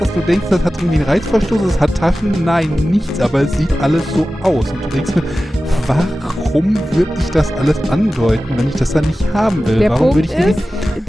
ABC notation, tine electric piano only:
X:1
M:4/4
L:1/16
Q:"Swing" 1/4=131
K:Ab
V:1 name="Tine electric piano"
[CEAce]2 z [CEAce]2 z2 [CEAcf] z2 [D=EGBc]2 z [DEGBc]2 z | [A,CFAc]2 z [A,CFAc]2 z2 [A,CFAB]2 z [A,CFAc]2 z [A,CFAe]2 z | [A,D_FAd]2 z [A,DFA_f]2 z2 [A,DFAd] z2 [_C=D=FAB]2 z [CDFAB]2 z | [B,EGBe]2 z [B,EGBe]2 z2 [B,EGBe]2 z [B,EGBe]2 z [B,EGBe]2 z |
[CEAce]2 z [CEAce]2 z2 [CEAce] z2 [D=EGBc]2 z [DEGBd]2 z | [A,CFAc]2 z [A,CFAB]2 z2 [A,CFAB]2 z [A,CFAe]2 z [A,CFAe]2 z |]
V:2 name="Tine electric piano" clef=bass
A,,6 z2 C,6 z2 | A,,6 z8 z2 | D,6 z2 B,,6 z2 | E,6 z8 z2 |
A,,6 z2 C,6 z2 | z16 |]